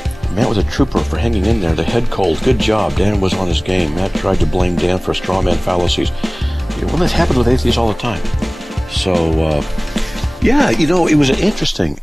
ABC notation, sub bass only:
X:1
M:4/4
L:1/8
Q:"Swing 16ths" 1/4=165
K:Dm
V:1 name="Sub bass" clef=bass
z3 D,, D,,, D,,3 | z4 z D,,, C,, z | z3 D,, D,,,4 | z4 z D,,, C,, z |
z3 D,, G,,, A,,,2 D,,- | D,,3 z2 D,,, C,, z | z3 D,, D,,,4 | z4 z D,,, C,, z |]